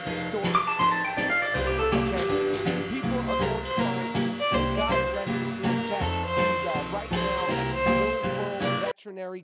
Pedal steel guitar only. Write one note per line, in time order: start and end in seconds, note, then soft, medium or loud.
0.00 0.28 F5 loud
0.55 0.67 D6 medium
0.67 0.79 A5 medium
0.79 0.91 C6 loud
0.92 1.04 A5 medium
1.05 1.17 G5 medium
1.17 1.29 D5 loud
1.30 1.42 F5 loud
1.42 1.54 D5 loud
1.54 1.66 C5 loud
1.67 1.79 G4 loud
1.79 1.91 A4 loud
1.92 2.03 G4 medium
2.04 3.00 G4 loud